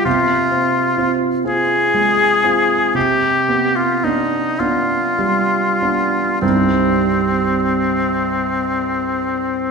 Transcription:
X:1
M:6/8
L:1/16
Q:3/8=36
K:Cm
V:1 name="Oboe"
F4- F z A6 | G3 F E2 F6 | C12 |]
V:2 name="Grand piano"
C,2 C2 [CF]2 [CF]2 A,2 [CF]2 | C,2 =B,2 [B,D]2 [B,D]2 G,2 [B,D]2 | [C,,G,,G,CEG]12 |]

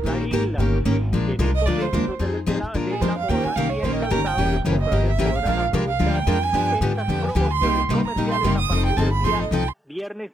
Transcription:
X:1
M:4/4
L:1/8
Q:"Swing" 1/4=222
K:Bbmix
V:1 name="Violin"
z8 | z3 e d c2 z | z4 z A c f | g a f _d (3c e g b g- |
g z2 e2 =e2 f- | f z2 f2 g2 a- | a z2 g2 a2 c'- | c' z2 b2 c'2 e'- |
e' g =a _c' =c' e g c' |]
V:2 name="Steel-string acoustic guitar"
[E,B,_DGB] z [E,B,DGB] z [E,B,DGB] z [E,B,DGB] z | [F,A,DFB] z [F,A,DFB] z [F,A,DFB] z [F,A,DFB] z | [F,CEA] z [F,CEA] z [F,A,DFB] z [F,A,DFB] z | [E,B,_DGB] z [E,B,DGB] z [E,B,DGB] z [E,B,DGB] z |
[=E,B,^CG] z [E,B,CG] z [E,B,CG] z [E,B,CG] z | [F,A,DFB] z [F,A,DFB] z [F,A,DFB] z [F,A,DFB] z | [D,F,=B,DG] z [D,F,B,DG] z [D,F,B,DG] z [D,F,B,DG] z | [C,G,B,EG] z [C,G,B,EG] z [C,G,B,EG] z [C,G,B,EG] z |
[F,CE=A] z [F,CEA] z [F,CEA] z [F,CEA] z |]
V:3 name="Steel-string acoustic guitar"
[E,B,_DGB] z [E,B,DGB] z [E,B,DGB] z [E,B,DGB] z | [F,A,DFB] z [F,A,DFB] z [F,A,DFB] z [F,A,DFB] z | [F,CEA] z [F,CEA] z [F,A,DFB] z [F,A,DFB] z | [E,B,_DGB] z [E,B,DGB] z [E,B,DGB] z [E,B,DGB] z |
[=E,G,^C=EB] z [E,G,CEB] z [E,G,CEB] z [E,G,CEB] z | [F,A,DFB] z [F,A,DFB] z [F,A,DFB] z [F,A,DFB] z | [D,F,=B,DG] z [D,F,B,DG] z [D,F,B,DG] z [D,F,B,DG] z | [C,G,B,EG] z [C,G,B,EG] z [C,G,B,EG] z [C,G,B,EG] z |
[F,CE=A] z [F,CEA] z [F,CEA] z [F,CEA] z |]
V:4 name="Upright bass" clef=bass
B,,,2 A,,,2 G,,,2 A,,,2 | B,,,2 C,,2 D,,2 E,, z | F,,2 A,, z B,,2 F,,2 | E,, z C,,2 B,,,2 G,,,2 |
=E,,,2 _G,,,2 =G,,,2 =A,,,2 | B,,,2 C,,2 D,,2 F,,2 | G,,2 A,,2 F,,2 D,,2 | C,,2 C,, z B,,,2 _G,,,2 |
F,,,2 G,,,2 =A,,,2 C,,2 |]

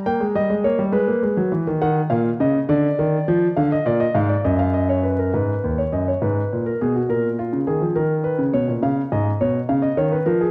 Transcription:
X:1
M:6/8
L:1/16
Q:3/8=69
K:G#m
V:1 name="Grand piano"
=g2 d2 c2 B6 | f2 ^e2 d2 =d6 | ^e d =d ^d e =d ^d e d c B A | B3 c d c B3 A G F |
A2 ^E2 G2 A2 B2 c2 | ^e2 d2 c2 e d c B A G |]
V:2 name="Grand piano" clef=bass
A, G, =G, ^G, A, =G, ^G, A, G, F, E, D, | D,2 A,,2 C,2 =D,2 ^D,2 =F,2 | =D,2 A,,2 G,,2 F,,6 | G,,2 D,,2 F,,2 G,,2 A,,2 B,,2 |
A,,3 C, D, ^E, D,3 C, B,, A,, | C,2 G,,2 B,,2 C,2 D,2 ^E,2 |]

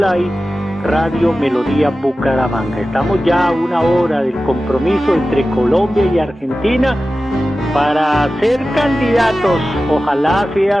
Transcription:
X:1
M:4/4
L:1/16
Q:1/4=112
K:Gm
V:1 name="String section"
[G,=B,F]6 [G,B,F]2 [_B,C=E]2 z2 [B,CE]2 z2 | [A,DF]6 [A,DF]2 [A,^C=E]2 z2 [A,CE]2 z2 | [A,D^F]6 [A,DF]6 [A,DF]2 z2 | [CEG]6 [CEG]2 [B,DG]2 z2 [B,DG]2 z2 |
[A,^C=E]6 [A,CE]2 [A,D^F]2 z2 [A,DF]2 z2 |]
V:2 name="Cello"
G,6 A,2 B,2 C D C3 z | z4 A,4 ^C2 =B,4 A,2 | A,4 D2 C B, A,6 z2 | z4 C4 E2 D4 C2 |
^C4 ^F2 =E _E D6 z2 |]
V:3 name="Grand piano" clef=bass
[G,,,G,,D,G,=B,F]6 [D,,D,G,B,F]2 [G,,,G,,C,G,_B,=E]2 z2 [G,,,G,,C,G,B,E]2 z2 | [A,,,A,,C,F,A,D]6 [A,,,A,,C,F,A,D]2 [A,,,A,,^C,=E,A,=E]2 z2 [=E,,,=E,,C,E,A,E]2 z2 | [D,,D,^F,A,^F]6 [A,,,A,,D,F,A,F]6 [D,,D,F,A,F]2 z2 | [C,,C,E,G,CG]6 [G,,,G,,E,G,CG]2 [B,,,B,,D,G,B,G]2 z2 [B,,,B,,D,G,B,G]2 z/2 ^F,,,/2 G,,,/2 _A,,,/2 |
[A,,,A,,^C,=E,A,=E]6 [=E,,,=E,,C,E,A,E]2 [D,,D,^F,A,^F]2 z2 [A,,,A,,D,F,A,F]2 z/2 D,,/2 _E,,/2 z/2 |]
V:4 name="Double bass" clef=bass
G,,,6 D,,2 G,,,2 z2 G,,,2 z2 | A,,,6 A,,,2 A,,,2 z2 =E,,,2 z2 | D,,6 A,,,6 D,,2 z2 | C,,6 G,,,2 B,,,2 z2 B,,,2 G,,,2 |
A,,,6 =E,,,2 D,,2 z2 A,,,2 _E,,2 |]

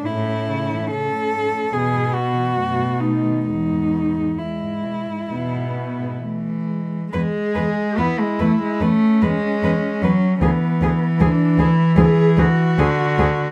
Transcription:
X:1
M:4/4
L:1/16
Q:1/4=72
K:E
V:1 name="Cello"
E4 A4 G2 F4 D2 | D4 E8 z4 | B2 B2 B2 B2 B2 B2 B2 B2 | G2 G2 G2 G2 G2 G2 G2 G2 |]
V:2 name="Cello"
C8 B,4 A,4 | G,4 G,4 B,4 A,2 G,2 | G4 E4 C8 | B,4 =D2 E2 G2 F6 |]
V:3 name="Cello" clef=bass
G,, A,, C, E, C, A,, G,, A,, E,, G,, B,, E, F,, A,, B,, D, | E,, G,, B,, G,, E,, G,, B,, G,, E,, G,, B,, G,, E,4 | G,4 B, G, A, G, A,2 G,4 F,2 | E,12 =D,4 |]
V:4 name="Cello" clef=bass
A,,4 z4 B,,4 B,,4 | E,,4 z4 B,,4 z4 | E,,2 E,,2 E,,2 E,,2 E,,2 E,,2 E,,2 E,,2 | =D,,2 D,,2 D,,2 D,,2 D,,2 D,,2 D,,2 D,,2 |]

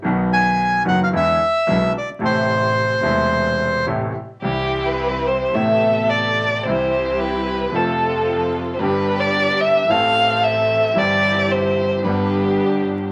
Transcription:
X:1
M:4/4
L:1/16
Q:1/4=110
K:Am
V:1 name="Bandoneon"
z2 ^g4 ^f =f e6 d2 | c12 z4 | [K:C] z16 | z16 |
z16 | z16 |]
V:2 name="Violin"
z16 | z16 | [K:C] G3 B3 c2 e4 d4 | c4 B4 A4 z3 z/2 c/2 |
B3 d3 e2 f4 e4 | d4 c4 B4 z4 |]
V:3 name="String section"
z16 | z16 | [K:C] [CEG]8 [B,A]8 | [CEG]8 [CFA]8 |
[B,DG]8 [E,CA]8 | [CEG]8 [B,DG]8 |]
V:4 name="Grand piano" clef=bass
[B,,,B,,^D,^F,B,^F]6 [^F,,,^F,,D,F,B,F]2 [E,,=D,E,^G,B,E]2 z2 [B,,,B,,D,G,B,E]2 z2 | [A,,,A,,C,E,A,E]6 [E,,,E,,C,E,A,E]6 [A,,,A,,C,E,A,E]2 z2 | [K:C] [C,,C,E,G,E]8 [A,,,A,,C,A,B,E]8 | [C,,C,E,G,E]8 [F,,C,F,A,F]8 |
[G,,,G,,D,G,B,G]8 [A,,,A,,E,A,CA]8 | [G,,,G,,E,G,CG]8 [G,,,G,,D,G,B,G]8 |]
V:5 name="Double bass" clef=bass
B,,,6 ^F,,,2 E,,2 z2 B,,,2 z2 | A,,,6 E,,,6 A,,,2 z2 | [K:C] C,,8 A,,,8 | C,,8 F,,8 |
G,,,8 A,,,8 | G,,,8 G,,,8 |]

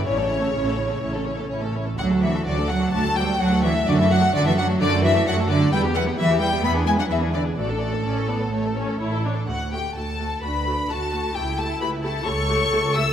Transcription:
X:1
M:4/4
L:1/16
Q:1/4=128
K:D
V:1 name="Violin section"
c12 z4 | f2 e2 d2 f2 a2 g2 f2 e2 | d e f2 d e f2 d2 e2 f2 d2 | g2 f2 e2 g2 b2 ^g f e2 d2 |
A12 z4 | F2 G2 A4 B4 A4 | G2 A2 B2 A2 c6 e2 |]
V:2 name="Violin section"
c A c A c A c A c A c A c A c A | F A F A F A F A F A F A F A F A | F A F A F A F A F A F A F A F A | B G B G B G B G B ^G B G B G B G |
d A d A d A d A c A c A c A c A | f2 g2 a4 b4 a4 | g2 a2 b2 a2 c'6 e'2 |]
V:3 name="Viola section"
[CE] [A,C] [CE] [A,C] [CE] [A,C] [CE] [A,C] [CE] [A,C] [CE] [A,C] [CE] [A,C] [CE] [A,C] | [F,D] [A,F] [F,D] [A,F] [F,D] [A,F] [F,D] [A,F] [F,D] [A,F] [F,D] [A,F] [F,D] [A,F] [F,D] [A,F] | [F,D] [A,F] [F,D] [A,F] [F,D] [A,F] [F,D] [A,F] [F,D] [A,F] [F,D] [A,F] [F,D] [A,F] [F,D] [A,F] | [G,E] [B,G] [G,E] [B,G] [G,E] [B,G] [G,E] [B,G] [B,E] D [B,E] D [B,E] D [B,E] D |
[A,F] [DA] [A,F] [DA] C2 B,2 A,2 C2 E2 D2 | [A,F]2 [A,F]2 [A,F]2 [A,F]2 [A,F]2 [A,F]2 [A,F]2 [A,F]2 | [A,G]2 [A,G]2 [A,G]2 [A,G]2 [A,G]2 [A,G]2 [A,G]2 [A,G]2 |]
V:4 name="Cello section" clef=bass
C,12 z4 | F,2 E,2 D,2 F,2 A,2 G,2 F,2 E,2 | D, E, F,2 D, E, F,2 D,2 E,2 F,2 D,2 | G,2 F,2 E,2 G,2 B,2 ^G, F, E,2 D,2 |
A,,12 z4 | z8 D4 F4 | E8 A8 |]
V:5 name="Double bass section" clef=bass
A,,,4 A,,,4 A,,,4 A,,,4 | D,,4 D,,4 D,,4 D,,4 | F,,4 F,,4 F,,4 F,,4 | E,,4 E,,4 E,,4 E,,4 |
A,,,4 A,,,4 A,,,4 A,,,4 | D,,4 D,,4 D,,4 D,,4 | C,,4 C,,4 C,,4 C,,4 |]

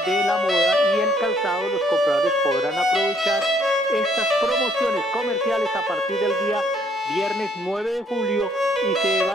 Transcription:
X:1
M:3/4
L:1/16
Q:"Swing" 1/4=134
K:A
V:1 name="Fiddle"
f2 c2 e2 d2 c2 B2 | A2 B2 d4 c2 B2 | f2 e2 e2 e2 c2 c2 | e2 d2 e2 c2 A2 B2 |
c2 A2 c2 B2 c2 c2 | A8- A2 z2 | B3 c c2 B2 e2 c2 |]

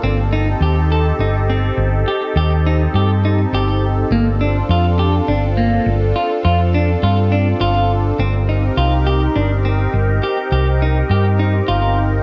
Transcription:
X:1
M:7/4
L:1/8
Q:1/4=103
K:Bb
V:1 name="Analog synth pad"
[CEGA]12- [CEGA]2 | [CDFA]12- [CDFA]2 | [CEGB]12- [CEGB]2 |]
V:2 name="Clean electric guitar"
C E G A E C2 G G E G E G2 | B, D F G D B,2 F F D F D F2 | C E F G D C2 G G E G E F2 |]
V:3 name="Fingered electric bass" clef=bass
G,,,2 E,,2 G,,,2 G,,, z E,,2 G,,2 G,,,2 | G,,,2 F,,2 G,,,2 G,,, z F,,2 G,,2 G,,,2 | G,,,2 C,,2 G,,,2 G,,, z C,,2 G,,2 G,,,2 |]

